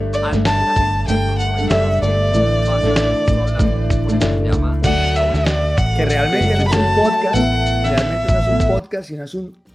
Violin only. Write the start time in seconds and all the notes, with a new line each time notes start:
0.14 D5
0.45 A5
1.08 G5
1.38 F#5
1.70 E5
2.02 D5
4.84 F#5
5.16 E5
5.46 D5
5.78 F#5
6.09 F#5
6.67 B5
6.71 A5
7.34 F#5
7.84 E5